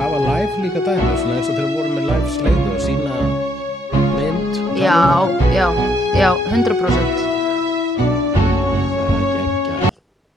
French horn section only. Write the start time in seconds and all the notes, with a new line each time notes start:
Already playing: G#4
0.63 F#4
1.00 E4
2.10 D4
2.47 C#4
3.93 C#4
4.31 G#3
4.69 C#4
5.24 F4
5.39 G#4
6.52 F#4
6.87 E4
7.99 D4
8.35 C#4
9.81 C#4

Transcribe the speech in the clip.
hafa live líka dæmi svona eins og þegar við vorum með live slegðu og sína mynd um já, já, já, 100% það er geggjað.